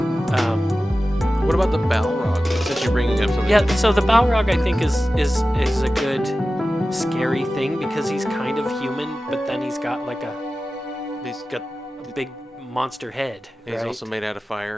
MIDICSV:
0, 0, Header, 1, 7, 480
1, 0, Start_track
1, 0, Key_signature, 2, "minor"
1, 0, Tempo, 413793
1, 1405, Time_signature, 4, 2, 24, 8
1, 16719, End_track
2, 0, Start_track
2, 0, Title_t, "Ambient pad"
2, 0, Program_c, 0, 92
2, 0, Note_on_c, 0, 71, 90
2, 0, Note_on_c, 0, 79, 81
2, 0, Note_on_c, 0, 86, 95
2, 1359, Note_off_c, 0, 86, 0
2, 1385, Note_off_c, 0, 79, 0
2, 1403, Note_on_c, 0, 81, 80
2, 1403, Note_on_c, 0, 85, 98
2, 3304, Note_off_c, 0, 85, 0
2, 3305, Note_off_c, 0, 81, 0
2, 3325, Note_on_c, 0, 78, 80
2, 7119, Note_off_c, 0, 71, 0
2, 7126, Note_off_c, 0, 78, 0
2, 7165, Note_on_c, 0, 71, 87
2, 7166, Note_on_c, 0, 79, 81
2, 7166, Note_on_c, 0, 86, 96
2, 9066, Note_off_c, 0, 79, 0
2, 9066, Note_off_c, 0, 86, 0
2, 9085, Note_on_c, 0, 81, 81
2, 9085, Note_on_c, 0, 85, 99
2, 10967, Note_off_c, 0, 71, 0
2, 10985, Note_off_c, 0, 81, 0
2, 10985, Note_off_c, 0, 85, 0
2, 11004, Note_on_c, 0, 62, 87
2, 11004, Note_on_c, 0, 71, 78
2, 11004, Note_on_c, 0, 78, 93
2, 14721, Note_off_c, 0, 62, 0
2, 14721, Note_off_c, 0, 78, 0
2, 14722, Note_off_c, 0, 71, 0
2, 16719, End_track
3, 0, Start_track
3, 0, Title_t, "Violin section"
3, 0, Program_c, 1, 48
3, 3565, Note_on_c, 1, 74, 80
3, 3793, Note_off_c, 1, 74, 0
3, 3804, Note_on_c, 1, 73, 96
3, 4256, Note_off_c, 1, 73, 0
3, 4285, Note_on_c, 1, 71, 93
3, 5199, Note_off_c, 1, 71, 0
3, 16719, End_track
4, 0, Start_track
4, 0, Title_t, "Grand piano"
4, 0, Program_c, 2, 0
4, 0, Note_on_c, 2, 52, 74
4, 0, Note_on_c, 2, 64, 87
4, 171, Note_off_c, 2, 64, 0
4, 176, Note_off_c, 2, 52, 0
4, 206, Note_on_c, 2, 66, 85
4, 215, Note_on_c, 2, 54, 71
4, 409, Note_off_c, 2, 66, 0
4, 415, Note_off_c, 2, 54, 0
4, 445, Note_on_c, 2, 64, 88
4, 454, Note_on_c, 2, 52, 74
4, 783, Note_off_c, 2, 64, 0
4, 788, Note_off_c, 2, 52, 0
4, 809, Note_on_c, 2, 66, 85
4, 818, Note_on_c, 2, 54, 66
4, 909, Note_off_c, 2, 66, 0
4, 915, Note_off_c, 2, 54, 0
4, 926, Note_on_c, 2, 67, 75
4, 934, Note_on_c, 2, 55, 57
4, 1377, Note_off_c, 2, 67, 0
4, 1381, Note_off_c, 2, 55, 0
4, 1403, Note_on_c, 2, 69, 99
4, 1413, Note_on_c, 2, 57, 72
4, 1608, Note_off_c, 2, 69, 0
4, 1614, Note_off_c, 2, 57, 0
4, 1647, Note_on_c, 2, 67, 92
4, 1656, Note_on_c, 2, 55, 68
4, 1850, Note_off_c, 2, 67, 0
4, 1855, Note_off_c, 2, 55, 0
4, 1892, Note_on_c, 2, 69, 97
4, 1901, Note_on_c, 2, 57, 76
4, 2093, Note_off_c, 2, 69, 0
4, 2098, Note_off_c, 2, 57, 0
4, 2126, Note_on_c, 2, 69, 90
4, 2135, Note_on_c, 2, 57, 63
4, 2330, Note_off_c, 2, 69, 0
4, 2335, Note_off_c, 2, 57, 0
4, 2363, Note_on_c, 2, 71, 93
4, 2372, Note_on_c, 2, 59, 76
4, 3040, Note_off_c, 2, 71, 0
4, 3046, Note_off_c, 2, 59, 0
4, 3085, Note_on_c, 2, 73, 77
4, 3095, Note_on_c, 2, 61, 63
4, 3289, Note_off_c, 2, 73, 0
4, 3295, Note_off_c, 2, 61, 0
4, 3326, Note_on_c, 2, 71, 86
4, 3336, Note_on_c, 2, 59, 70
4, 3530, Note_off_c, 2, 71, 0
4, 3535, Note_off_c, 2, 59, 0
4, 3570, Note_on_c, 2, 67, 93
4, 3579, Note_on_c, 2, 55, 71
4, 3772, Note_off_c, 2, 67, 0
4, 3777, Note_off_c, 2, 55, 0
4, 3803, Note_on_c, 2, 66, 90
4, 3812, Note_on_c, 2, 54, 68
4, 4008, Note_off_c, 2, 66, 0
4, 4013, Note_off_c, 2, 54, 0
4, 4048, Note_on_c, 2, 67, 79
4, 4056, Note_on_c, 2, 55, 61
4, 4250, Note_off_c, 2, 67, 0
4, 4255, Note_off_c, 2, 55, 0
4, 4289, Note_on_c, 2, 66, 92
4, 4298, Note_on_c, 2, 54, 69
4, 4625, Note_off_c, 2, 66, 0
4, 4630, Note_off_c, 2, 54, 0
4, 4648, Note_on_c, 2, 67, 70
4, 4658, Note_on_c, 2, 55, 61
4, 4749, Note_off_c, 2, 67, 0
4, 4754, Note_off_c, 2, 55, 0
4, 4767, Note_on_c, 2, 69, 82
4, 4776, Note_on_c, 2, 57, 61
4, 5217, Note_off_c, 2, 69, 0
4, 5222, Note_off_c, 2, 57, 0
4, 5244, Note_on_c, 2, 71, 103
4, 5254, Note_on_c, 2, 59, 70
4, 5448, Note_off_c, 2, 71, 0
4, 5454, Note_off_c, 2, 59, 0
4, 5480, Note_on_c, 2, 69, 83
4, 5489, Note_on_c, 2, 57, 62
4, 5686, Note_off_c, 2, 69, 0
4, 5691, Note_off_c, 2, 57, 0
4, 5726, Note_on_c, 2, 71, 85
4, 5735, Note_on_c, 2, 59, 65
4, 5930, Note_off_c, 2, 71, 0
4, 5935, Note_off_c, 2, 59, 0
4, 5962, Note_on_c, 2, 71, 77
4, 5971, Note_on_c, 2, 59, 60
4, 6167, Note_off_c, 2, 71, 0
4, 6173, Note_off_c, 2, 59, 0
4, 6208, Note_on_c, 2, 69, 89
4, 6217, Note_on_c, 2, 57, 64
4, 6545, Note_off_c, 2, 69, 0
4, 6550, Note_off_c, 2, 57, 0
4, 6569, Note_on_c, 2, 67, 76
4, 6578, Note_on_c, 2, 55, 56
4, 6669, Note_off_c, 2, 67, 0
4, 6674, Note_off_c, 2, 55, 0
4, 6681, Note_on_c, 2, 69, 83
4, 6690, Note_on_c, 2, 57, 69
4, 7134, Note_off_c, 2, 69, 0
4, 7139, Note_off_c, 2, 57, 0
4, 7167, Note_on_c, 2, 67, 96
4, 7177, Note_on_c, 2, 55, 69
4, 7370, Note_off_c, 2, 67, 0
4, 7376, Note_off_c, 2, 55, 0
4, 7408, Note_on_c, 2, 66, 90
4, 7417, Note_on_c, 2, 54, 75
4, 7610, Note_off_c, 2, 66, 0
4, 7616, Note_off_c, 2, 54, 0
4, 7648, Note_on_c, 2, 64, 88
4, 7657, Note_on_c, 2, 52, 74
4, 7851, Note_off_c, 2, 64, 0
4, 7856, Note_off_c, 2, 52, 0
4, 7886, Note_on_c, 2, 66, 89
4, 7895, Note_on_c, 2, 54, 72
4, 8089, Note_off_c, 2, 66, 0
4, 8095, Note_off_c, 2, 54, 0
4, 8125, Note_on_c, 2, 64, 89
4, 8133, Note_on_c, 2, 52, 76
4, 8463, Note_off_c, 2, 64, 0
4, 8467, Note_off_c, 2, 52, 0
4, 8489, Note_on_c, 2, 66, 84
4, 8499, Note_on_c, 2, 54, 68
4, 8589, Note_off_c, 2, 66, 0
4, 8595, Note_off_c, 2, 54, 0
4, 8606, Note_on_c, 2, 67, 79
4, 8615, Note_on_c, 2, 55, 58
4, 9057, Note_off_c, 2, 67, 0
4, 9061, Note_off_c, 2, 55, 0
4, 9085, Note_on_c, 2, 69, 99
4, 9095, Note_on_c, 2, 57, 70
4, 9289, Note_off_c, 2, 69, 0
4, 9294, Note_off_c, 2, 57, 0
4, 9329, Note_on_c, 2, 67, 89
4, 9337, Note_on_c, 2, 55, 68
4, 9531, Note_off_c, 2, 67, 0
4, 9536, Note_off_c, 2, 55, 0
4, 9574, Note_on_c, 2, 69, 100
4, 9584, Note_on_c, 2, 57, 79
4, 9774, Note_off_c, 2, 69, 0
4, 9780, Note_off_c, 2, 57, 0
4, 9808, Note_on_c, 2, 69, 87
4, 9817, Note_on_c, 2, 57, 62
4, 10010, Note_off_c, 2, 69, 0
4, 10016, Note_off_c, 2, 57, 0
4, 10041, Note_on_c, 2, 71, 91
4, 10050, Note_on_c, 2, 59, 77
4, 10720, Note_off_c, 2, 71, 0
4, 10724, Note_off_c, 2, 59, 0
4, 10765, Note_on_c, 2, 73, 81
4, 10774, Note_on_c, 2, 61, 61
4, 10969, Note_off_c, 2, 73, 0
4, 10974, Note_off_c, 2, 61, 0
4, 11004, Note_on_c, 2, 62, 88
4, 12398, Note_off_c, 2, 62, 0
4, 16719, End_track
5, 0, Start_track
5, 0, Title_t, "Tine electric piano"
5, 0, Program_c, 3, 4
5, 0, Control_c, 3, 64, 127
5, 0, Note_on_c, 3, 50, 71
5, 0, Note_on_c, 3, 55, 56
5, 0, Note_on_c, 3, 59, 58
5, 0, Note_on_c, 3, 62, 71
5, 1339, Note_off_c, 3, 50, 0
5, 1352, Note_on_c, 3, 52, 62
5, 1357, Note_off_c, 3, 55, 0
5, 1375, Note_off_c, 3, 59, 0
5, 1388, Note_on_c, 3, 57, 66
5, 1394, Note_off_c, 3, 62, 0
5, 1419, Control_c, 3, 64, 0
5, 1424, Note_on_c, 3, 59, 65
5, 1460, Note_on_c, 3, 61, 78
5, 1610, Control_c, 3, 64, 127
5, 3259, Note_off_c, 3, 52, 0
5, 3273, Note_on_c, 3, 50, 66
5, 3278, Note_off_c, 3, 57, 0
5, 3296, Note_off_c, 3, 59, 0
5, 3309, Note_on_c, 3, 54, 61
5, 3314, Note_off_c, 3, 61, 0
5, 3342, Control_c, 3, 64, 0
5, 3345, Note_on_c, 3, 59, 63
5, 3381, Note_on_c, 3, 62, 80
5, 3569, Control_c, 3, 64, 127
5, 7092, Note_off_c, 3, 50, 0
5, 7108, Note_on_c, 3, 50, 71
5, 7110, Note_off_c, 3, 54, 0
5, 7128, Note_off_c, 3, 59, 0
5, 7144, Note_on_c, 3, 55, 58
5, 7146, Note_off_c, 3, 62, 0
5, 7179, Control_c, 3, 64, 0
5, 7180, Note_on_c, 3, 59, 58
5, 7216, Note_on_c, 3, 62, 68
5, 7403, Control_c, 3, 64, 127
5, 9017, Note_off_c, 3, 50, 0
5, 9036, Note_off_c, 3, 55, 0
5, 9054, Note_off_c, 3, 59, 0
5, 9073, Note_off_c, 3, 62, 0
5, 9102, Control_c, 3, 64, 0
5, 16719, End_track
6, 0, Start_track
6, 0, Title_t, "808-style bass"
6, 0, Program_c, 4, 38
6, 324, Note_on_c, 4, 43, 103
6, 1016, Note_off_c, 4, 43, 0
6, 1044, Note_on_c, 4, 31, 102
6, 1390, Note_off_c, 4, 31, 0
6, 1405, Note_on_c, 4, 33, 112
6, 1750, Note_off_c, 4, 33, 0
6, 1764, Note_on_c, 4, 33, 106
6, 2005, Note_on_c, 4, 45, 98
6, 2022, Note_off_c, 4, 33, 0
6, 2119, Note_off_c, 4, 45, 0
6, 2125, Note_on_c, 4, 40, 110
6, 2355, Note_off_c, 4, 40, 0
6, 2605, Note_on_c, 4, 40, 110
6, 3066, Note_off_c, 4, 40, 0
6, 3325, Note_on_c, 4, 35, 113
6, 4131, Note_off_c, 4, 35, 0
6, 4165, Note_on_c, 4, 35, 104
6, 4856, Note_off_c, 4, 35, 0
6, 4885, Note_on_c, 4, 35, 105
6, 5230, Note_off_c, 4, 35, 0
6, 5245, Note_on_c, 4, 35, 108
6, 5486, Note_on_c, 4, 47, 100
6, 5503, Note_off_c, 4, 35, 0
6, 5599, Note_off_c, 4, 47, 0
6, 5605, Note_on_c, 4, 35, 102
6, 5950, Note_off_c, 4, 35, 0
6, 5966, Note_on_c, 4, 35, 111
6, 6426, Note_off_c, 4, 35, 0
6, 6446, Note_on_c, 4, 35, 107
6, 6906, Note_off_c, 4, 35, 0
6, 16719, End_track
7, 0, Start_track
7, 0, Title_t, "Drums"
7, 324, Note_on_c, 9, 42, 86
7, 438, Note_off_c, 9, 42, 0
7, 438, Note_on_c, 9, 42, 75
7, 445, Note_on_c, 9, 38, 112
7, 446, Note_on_c, 9, 39, 88
7, 554, Note_off_c, 9, 42, 0
7, 561, Note_off_c, 9, 38, 0
7, 562, Note_off_c, 9, 39, 0
7, 810, Note_on_c, 9, 42, 74
7, 926, Note_off_c, 9, 42, 0
7, 1404, Note_on_c, 9, 42, 84
7, 1520, Note_off_c, 9, 42, 0
7, 1758, Note_on_c, 9, 42, 80
7, 1874, Note_off_c, 9, 42, 0
7, 1885, Note_on_c, 9, 42, 83
7, 2001, Note_off_c, 9, 42, 0
7, 2244, Note_on_c, 9, 42, 87
7, 2358, Note_off_c, 9, 42, 0
7, 2358, Note_on_c, 9, 42, 73
7, 2474, Note_off_c, 9, 42, 0
7, 2731, Note_on_c, 9, 42, 73
7, 2844, Note_off_c, 9, 42, 0
7, 2844, Note_on_c, 9, 42, 78
7, 2845, Note_on_c, 9, 38, 66
7, 2905, Note_off_c, 9, 38, 0
7, 2905, Note_on_c, 9, 38, 64
7, 2960, Note_off_c, 9, 42, 0
7, 2965, Note_off_c, 9, 38, 0
7, 2965, Note_on_c, 9, 38, 78
7, 3025, Note_off_c, 9, 38, 0
7, 3025, Note_on_c, 9, 38, 74
7, 3078, Note_on_c, 9, 42, 80
7, 3085, Note_off_c, 9, 38, 0
7, 3085, Note_on_c, 9, 38, 92
7, 3145, Note_off_c, 9, 38, 0
7, 3145, Note_on_c, 9, 38, 86
7, 3194, Note_off_c, 9, 42, 0
7, 3205, Note_off_c, 9, 38, 0
7, 3205, Note_on_c, 9, 38, 118
7, 3266, Note_off_c, 9, 38, 0
7, 3266, Note_on_c, 9, 38, 107
7, 3325, Note_on_c, 9, 42, 88
7, 3382, Note_off_c, 9, 38, 0
7, 3441, Note_off_c, 9, 42, 0
7, 3678, Note_on_c, 9, 42, 80
7, 3794, Note_off_c, 9, 42, 0
7, 3805, Note_on_c, 9, 42, 82
7, 3921, Note_off_c, 9, 42, 0
7, 4164, Note_on_c, 9, 42, 84
7, 4278, Note_off_c, 9, 42, 0
7, 4278, Note_on_c, 9, 42, 73
7, 4285, Note_on_c, 9, 38, 111
7, 4286, Note_on_c, 9, 39, 92
7, 4394, Note_off_c, 9, 42, 0
7, 4401, Note_off_c, 9, 38, 0
7, 4402, Note_off_c, 9, 39, 0
7, 4650, Note_on_c, 9, 42, 73
7, 4766, Note_off_c, 9, 42, 0
7, 5244, Note_on_c, 9, 42, 86
7, 5360, Note_off_c, 9, 42, 0
7, 5598, Note_on_c, 9, 42, 81
7, 5714, Note_off_c, 9, 42, 0
7, 5724, Note_on_c, 9, 42, 86
7, 5840, Note_off_c, 9, 42, 0
7, 6084, Note_on_c, 9, 42, 89
7, 6198, Note_off_c, 9, 42, 0
7, 6198, Note_on_c, 9, 42, 73
7, 6314, Note_off_c, 9, 42, 0
7, 6565, Note_on_c, 9, 38, 71
7, 6571, Note_on_c, 9, 42, 77
7, 6681, Note_off_c, 9, 38, 0
7, 6686, Note_off_c, 9, 42, 0
7, 6686, Note_on_c, 9, 42, 49
7, 6802, Note_off_c, 9, 42, 0
7, 6804, Note_on_c, 9, 37, 70
7, 6805, Note_on_c, 9, 42, 78
7, 6918, Note_off_c, 9, 42, 0
7, 6918, Note_on_c, 9, 42, 80
7, 6920, Note_off_c, 9, 37, 0
7, 6925, Note_on_c, 9, 37, 91
7, 6925, Note_on_c, 9, 38, 107
7, 6926, Note_on_c, 9, 39, 84
7, 7034, Note_off_c, 9, 42, 0
7, 7041, Note_off_c, 9, 37, 0
7, 7041, Note_off_c, 9, 38, 0
7, 7042, Note_off_c, 9, 39, 0
7, 16719, End_track
0, 0, End_of_file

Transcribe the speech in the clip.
Um, What about the Balrog then? Since you're bringing up something. yeah, that's- so the Balrog I think is is is a good scary thing because he's kind of human, but then he's got like a, he's got. a big monster head, He's right? also made out of fire.